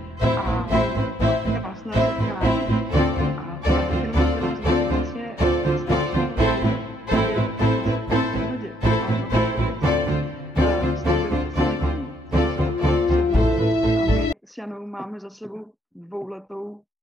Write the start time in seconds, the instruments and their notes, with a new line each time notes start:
0.21 double bass section A1, cello section A2, viola section C4 E4, violin section C5 E5
0.46 double bass section A1, cello section A2, viola section C4 E4, violin section B4 C5
0.71 double bass section A1, cello section A2, viola section C4 E4, violin section C5 E5
0.96 double bass section A1, cello section A2, viola section C4 E4, violin section B4 C5
1.20 double bass section A1, cello section A2, viola section C4 E4, violin section C5 E5
1.46 double bass section A1, cello section A2, viola section C4 E4, violin section B4 C5
1.94 double bass section A1, cello section A2, viola section C4 E4, violin section C5 E5
2.19 double bass section A1, cello section A2, viola section C4 E4, violin section B4 C5
2.43 double bass section A1, cello section A2, viola section C4 E4, violin section C5 E5
2.68 double bass section A1, cello section A2, viola section C4 E4, violin section B4 C5
2.92 double bass section D2, cello section D3, viola section C4 F4, violin section A4 D5
3.17 double bass section D2, cello section D3, viola section C4 F4, violin section F4 C5
3.65 double bass section D2, cello section D3, viola section C4 F4, violin section A4 D5
3.91 double bass section D2, cello section D3, viola section C4 F4, violin section F4 C5
4.16 double bass section D2, cello section D3, viola section C4 F4, violin section A4 D5
4.41 double bass section D2, cello section D3, viola section C4 F4, violin section F4 C5
4.64 double bass section D2, cello section D3, viola section C4 F4, violin section A4 D5
4.91 double bass section D2, cello section D3, viola section C4 F4, violin section F4 C5
5.40 double bass section D2, cello section D3, viola section C4 F4, violin section A4 D5
5.64 double bass section D2, cello section D3, viola section C4 F4, violin section F4 C5
5.89 double bass section D2, cello section D3, viola section C4 F4, violin section A4 D5
6.13 double bass section D2, cello section D3, viola section C4 F4, violin section F4 C5
6.38 double bass section A1, cello section A2, viola section C4 E4, violin section A4 C5
6.63 double bass section A1, cello section A2, viola section C4 E4, violin section E4 B4
7.11 double bass section A1, cello section A2, viola section C4 E4, violin section A4 C5
7.35 double bass section A1, cello section A2, viola section C4 E4, violin section E4 B4
7.60 double bass section A1, cello section A2, viola section C4 E4, violin section A4 C5
7.85 double bass section A1, cello section A2, viola section C4 E4, violin section E4 B4
8.10 double bass section A1, cello section A2, viola section C4 E4, violin section A4 C5
8.34 double bass section A1, cello section A2, viola section C4 E4, violin section E4 B4
8.83 double bass section A1, cello section A2, viola section C4 E4, violin section A4 C5
9.08 double bass section A1, cello section A2, viola section C4 E4, violin section E4 B4
9.32 double bass section A1, cello section A2, viola section C4 E4, violin section A4 C5
9.58 double bass section A1, cello section A2, viola section C4 E4, violin section E4 B4
9.83 double bass section D2, cello section D3, viola section C4 F4, violin section A4 D5
10.07 double bass section D2, cello section D3, viola section C4 F4, violin section F4 C5
10.56 double bass section D2, cello section D3, viola section C4 F4, violin section A4 D5
10.81 double bass section D2, cello section D3, viola section C4 F4, violin section F4 C5
11.06 double bass section D2, cello section D3, viola section C4 F4, violin section A4 D5
11.31 double bass section D2, cello section D3, viola section C4 F4, violin section F4 C5
11.56 double bass section D2, cello section D3, viola section C4 F4, violin section A4 D5
11.82 double bass section D2, cello section D3, viola section C4 F4, violin section F4 C5
12.32 double bass section D2, cello section D3, viola section C4 F4, violin section A4 D5
12.58 double bass section D2, cello section D3, viola section C4 F4, french horn section F4, violin section F4 C5
12.83 double bass section D2, cello section D3, viola section C4 F4, violin section A4 D5
13.09 double bass section D2, cello section D3, viola section C4 F4, violin section F4 C5
13.33 double bass section A1, cello section A2, french horn section E4, viola section A4, violin section C5 E5, taiko
13.58 double bass section A1, cello section A2, viola section A4, violin section B4
13.83 double bass section A1, cello section A2, viola section A4, violin section C5
14.08 double bass section A1, cello section A2, french horn section D4, violin section A4, viola section A4, taiko